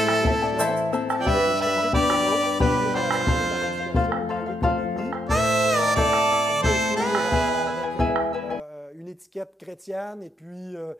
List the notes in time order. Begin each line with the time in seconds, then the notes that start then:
Already playing: A2 E4 A4 C5 E5 A5
0.08 bombo rim
0.25 C4 E4 A4 E5 A5, bombo low
0.42 E4 A4 D5 A5
0.59 E3 E4 A4 C5 E5 A5, shaker
0.76 shaker
0.93 C4 E4 A4 C5 E5 A5, bombo rim, shaker
1.10 E4 A4 A5, bombo rim, shaker
1.19 D5 G5
1.26 G2 G4 B4 D5 E5 G5 B5, bombo rim, bombo low
1.60 B4 D5 E5 G5 B5
1.78 B4 D5 B5
1.93 G3 B3 D4 G4 B4 D5 G5 B5, bombo low
2.10 bombo rim
2.26 B4 D5 G5 B5
2.44 B4 D5 B5
2.60 B2 G3 D4 G4 B4 D5 G5 B5, bombo low
2.94 F4 B4 C5 D5 G5 B5, bombo rim
3.11 B4 D5 B5, bombo rim
3.27 F2 A4 C5 F5, bombo rim, bombo low
3.61 A4 C5 F5
3.79 C5 F5
3.94 A3 C4 F4 A4 C5 F5, bombo low
4.12 bombo rim
4.29 A4 C5 F5
4.46 C5 F5
4.62 A3 C4 F4 A4 C5 F5, bombo low
4.96 A4 C5 F5, bombo rim
5.13 C5 F5, bombo rim
5.29 A2 E4 A4 C5 E5 A5, bombo rim, bombo low
5.64 E4 A4 E5 A5
5.77 A4 A#4 D5 A5
5.82 E4
5.95 A3 C4 E4 A4 C5 D5 E5 A5, bombo low
6.13 bombo rim
6.31 E4 A4 E5 A5
6.48 E4 A4 A5
6.62 A3 C4 E4 A4 C5 E5 A5, bombo low
6.97 E4 G#4 A4 B4 E5 A5, bombo rim
7.15 E4 A4 A5, bombo rim
7.32 E2 E4 G#4 B4 E5 G#5, bombo rim, bombo low
7.48 bombo rim
7.67 E4 B4 E5 G#5
7.82 E4 B4 G#5, bombo rim
7.99 G#3 B3 E4 G#4 B4 E5 G#5, bombo rim, bombo low
8.16 bombo rim
8.32 E4 B4 E5 G#5, bombo rim
8.50 E4 B4 G#5, bombo rim